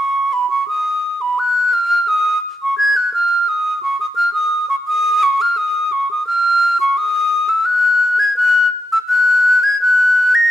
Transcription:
0.00 0.35 C#6 medium
0.33 0.49 B5 medium
0.50 0.67 C#6 medium
0.68 1.23 D#6 medium
1.21 1.40 B5 medium
1.39 1.75 F#6 medium
1.73 2.10 F6 medium
2.08 2.38 D#6 medium
2.63 2.77 C#6 medium
2.78 2.98 G#6 medium
2.96 3.13 F#6 medium
3.14 3.50 F6 medium
3.48 3.82 D#6 medium
3.83 3.99 C#6 medium
4.00 4.06 D#6 medium
4.16 4.33 F6 medium
4.33 4.68 D#6 medium
4.69 4.75 C#6 medium
4.87 5.24 D#6 medium
5.23 5.43 C#6 medium
5.41 5.59 F6 medium
5.57 5.94 D#6 medium
5.92 6.09 C#6 medium
6.11 6.26 D#6 medium
6.27 6.78 F6 loud
6.80 6.99 C#6 medium
6.98 7.50 D#6 medium
7.49 7.67 E6 medium
7.65 8.21 F#6 medium
8.19 8.36 G#6 medium
8.36 8.67 F#6 medium
8.92 8.98 E6 medium
9.09 9.65 F#6 loud
9.63 9.81 G#6 medium
9.81 10.36 F#6 medium
10.35 10.51 A#6 medium

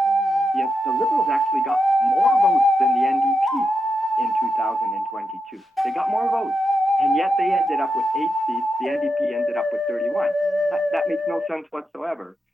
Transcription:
0.00 0.65 G5 medium
0.64 1.70 A5 medium
1.69 3.49 G5 medium
3.47 3.59 C6 medium
3.57 3.70 G#5 medium
3.70 5.40 A5 medium
5.77 7.69 G5 medium
7.67 8.87 A5 medium
8.85 11.49 D5 medium

